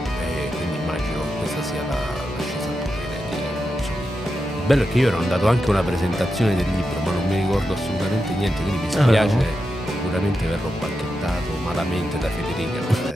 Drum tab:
CC |----------------|----------------|----------------|x---------------|
HH |o-o-o-o-o-o-o-o-|o-o-o-o-o-o-o-o-|o-o-o-o-o-o-----|o-o-o-o-o-o-o-o-|
SD |----o-------o---|----o-------o---|----o-------o---|----o-------o---|
T1 |----------------|----------------|----------------|----------------|
T2 |----------------|----------------|--------------o-|----------------|
FT |----------------|----------------|---------------o|----------------|
BD |o-------o-------|o-------o-------|o-------o-------|o-------o-------|

CC |----------------|----------------|----------------|
HH |o-o-o-o-o-o-o-o-|o-o-o-o-o-o-o-o-|o-o-o-o-o-o-----|
SD |----o-------o---|----o-------o---|----o--------ooo|
T1 |----------------|----------------|------------o---|
T2 |----------------|----------------|----------------|
FT |----------------|----------------|----------------|
BD |o-------o-------|o-------o-------|o-------o-------|